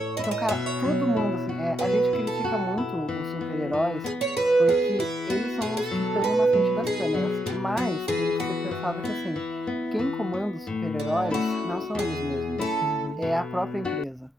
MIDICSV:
0, 0, Header, 1, 3, 480
1, 0, Start_track
1, 0, Key_signature, 4, "major"
1, 0, Tempo, 645856
1, 369, Time_signature, 4, 2, 24, 8
1, 2766, Tempo, 624350
1, 6606, Tempo, 649351
1, 8042, Key_signature, 3, "major"
1, 8526, Tempo, 636267
1, 10580, End_track
2, 0, Start_track
2, 0, Title_t, "Twelve-string acoustic guitar"
2, 0, Program_c, 0, 25
2, 0, Note_on_c, 0, 73, 74
2, 114, Note_off_c, 0, 73, 0
2, 126, Note_on_c, 0, 75, 80
2, 174, Note_off_c, 0, 75, 0
2, 177, Note_on_c, 0, 76, 67
2, 230, Note_off_c, 0, 76, 0
2, 233, Note_on_c, 0, 75, 78
2, 358, Note_off_c, 0, 75, 0
2, 361, Note_on_c, 0, 76, 90
2, 491, Note_off_c, 0, 76, 0
2, 491, Note_on_c, 0, 73, 82
2, 1325, Note_off_c, 0, 73, 0
2, 1328, Note_on_c, 0, 71, 80
2, 1661, Note_off_c, 0, 71, 0
2, 1688, Note_on_c, 0, 69, 60
2, 2024, Note_off_c, 0, 69, 0
2, 3027, Note_on_c, 0, 68, 77
2, 3065, Note_off_c, 0, 68, 0
2, 3141, Note_on_c, 0, 73, 88
2, 3250, Note_off_c, 0, 73, 0
2, 3262, Note_on_c, 0, 71, 91
2, 3505, Note_off_c, 0, 71, 0
2, 3508, Note_on_c, 0, 68, 79
2, 3744, Note_off_c, 0, 68, 0
2, 3747, Note_on_c, 0, 64, 79
2, 3967, Note_off_c, 0, 64, 0
2, 3980, Note_on_c, 0, 66, 83
2, 4201, Note_off_c, 0, 66, 0
2, 4223, Note_on_c, 0, 68, 88
2, 4338, Note_off_c, 0, 68, 0
2, 4341, Note_on_c, 0, 69, 86
2, 4697, Note_off_c, 0, 69, 0
2, 4701, Note_on_c, 0, 71, 81
2, 5181, Note_off_c, 0, 71, 0
2, 5184, Note_on_c, 0, 68, 91
2, 5645, Note_on_c, 0, 64, 72
2, 5665, Note_off_c, 0, 68, 0
2, 5709, Note_off_c, 0, 64, 0
2, 5882, Note_on_c, 0, 66, 82
2, 6114, Note_off_c, 0, 66, 0
2, 6117, Note_on_c, 0, 68, 85
2, 6358, Note_off_c, 0, 68, 0
2, 6361, Note_on_c, 0, 66, 77
2, 6853, Note_off_c, 0, 66, 0
2, 6854, Note_on_c, 0, 64, 60
2, 7535, Note_off_c, 0, 64, 0
2, 8291, Note_on_c, 0, 62, 57
2, 8511, Note_off_c, 0, 62, 0
2, 8547, Note_on_c, 0, 66, 74
2, 9032, Note_off_c, 0, 66, 0
2, 9035, Note_on_c, 0, 68, 81
2, 9504, Note_off_c, 0, 68, 0
2, 9507, Note_on_c, 0, 69, 77
2, 9832, Note_off_c, 0, 69, 0
2, 10580, End_track
3, 0, Start_track
3, 0, Title_t, "Nylon-string guitar"
3, 0, Program_c, 1, 24
3, 0, Note_on_c, 1, 45, 57
3, 0, Note_on_c, 1, 69, 43
3, 127, Note_off_c, 1, 69, 0
3, 141, Note_on_c, 1, 64, 41
3, 341, Note_off_c, 1, 45, 0
3, 369, Note_off_c, 1, 64, 0
3, 378, Note_on_c, 1, 47, 58
3, 628, Note_on_c, 1, 54, 46
3, 856, Note_off_c, 1, 54, 0
3, 866, Note_on_c, 1, 64, 49
3, 1095, Note_off_c, 1, 64, 0
3, 1108, Note_on_c, 1, 66, 48
3, 1332, Note_off_c, 1, 66, 0
3, 1349, Note_on_c, 1, 54, 50
3, 1571, Note_off_c, 1, 54, 0
3, 1583, Note_on_c, 1, 64, 49
3, 1809, Note_off_c, 1, 64, 0
3, 1817, Note_on_c, 1, 66, 53
3, 2046, Note_off_c, 1, 66, 0
3, 2063, Note_on_c, 1, 64, 47
3, 2263, Note_off_c, 1, 47, 0
3, 2289, Note_off_c, 1, 64, 0
3, 2293, Note_on_c, 1, 52, 54
3, 2532, Note_on_c, 1, 59, 49
3, 2760, Note_off_c, 1, 59, 0
3, 2766, Note_off_c, 1, 52, 0
3, 2775, Note_on_c, 1, 52, 49
3, 3007, Note_off_c, 1, 52, 0
3, 3012, Note_on_c, 1, 59, 52
3, 3248, Note_off_c, 1, 59, 0
3, 3268, Note_on_c, 1, 52, 49
3, 3497, Note_off_c, 1, 52, 0
3, 3500, Note_on_c, 1, 59, 50
3, 3734, Note_off_c, 1, 59, 0
3, 3739, Note_on_c, 1, 52, 54
3, 3973, Note_off_c, 1, 52, 0
3, 3977, Note_on_c, 1, 59, 48
3, 4209, Note_off_c, 1, 59, 0
3, 4216, Note_on_c, 1, 47, 58
3, 4451, Note_on_c, 1, 54, 53
3, 4684, Note_off_c, 1, 54, 0
3, 4684, Note_on_c, 1, 63, 49
3, 4919, Note_off_c, 1, 63, 0
3, 4925, Note_on_c, 1, 54, 51
3, 5158, Note_off_c, 1, 54, 0
3, 5161, Note_on_c, 1, 63, 49
3, 5394, Note_off_c, 1, 63, 0
3, 5395, Note_on_c, 1, 54, 50
3, 5630, Note_off_c, 1, 47, 0
3, 5631, Note_off_c, 1, 54, 0
3, 5639, Note_on_c, 1, 47, 54
3, 5873, Note_off_c, 1, 47, 0
3, 5876, Note_on_c, 1, 54, 50
3, 6111, Note_off_c, 1, 54, 0
3, 6122, Note_on_c, 1, 52, 59
3, 6361, Note_on_c, 1, 59, 49
3, 6593, Note_off_c, 1, 52, 0
3, 6597, Note_off_c, 1, 59, 0
3, 6602, Note_on_c, 1, 52, 50
3, 6831, Note_off_c, 1, 52, 0
3, 6842, Note_on_c, 1, 59, 47
3, 7070, Note_off_c, 1, 59, 0
3, 7080, Note_on_c, 1, 52, 49
3, 7310, Note_off_c, 1, 52, 0
3, 7312, Note_on_c, 1, 59, 52
3, 7548, Note_on_c, 1, 52, 49
3, 7549, Note_off_c, 1, 59, 0
3, 7789, Note_off_c, 1, 52, 0
3, 7803, Note_on_c, 1, 59, 45
3, 8036, Note_off_c, 1, 59, 0
3, 8050, Note_on_c, 1, 45, 53
3, 8512, Note_off_c, 1, 45, 0
3, 8519, Note_on_c, 1, 57, 43
3, 8522, Note_on_c, 1, 61, 39
3, 8525, Note_on_c, 1, 64, 49
3, 8907, Note_off_c, 1, 57, 0
3, 8909, Note_off_c, 1, 61, 0
3, 8910, Note_off_c, 1, 64, 0
3, 9005, Note_on_c, 1, 40, 61
3, 9471, Note_off_c, 1, 40, 0
3, 9484, Note_on_c, 1, 57, 42
3, 9488, Note_on_c, 1, 61, 41
3, 9492, Note_on_c, 1, 64, 45
3, 9868, Note_off_c, 1, 57, 0
3, 9870, Note_off_c, 1, 61, 0
3, 9873, Note_off_c, 1, 64, 0
3, 9966, Note_on_c, 1, 47, 58
3, 10429, Note_off_c, 1, 47, 0
3, 10437, Note_on_c, 1, 59, 41
3, 10439, Note_on_c, 1, 62, 43
3, 10441, Note_on_c, 1, 66, 50
3, 10580, Note_off_c, 1, 59, 0
3, 10580, Note_off_c, 1, 62, 0
3, 10580, Note_off_c, 1, 66, 0
3, 10580, End_track
0, 0, End_of_file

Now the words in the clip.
Então, cara, todo mundo, assim, é, a gente critica muito os super-heróis porque eles são os que estão na frente das câmeras. Mas tem que ser pensado que, assim, quem comanda os super-heróis não são eles mesmos. É a própria empresa.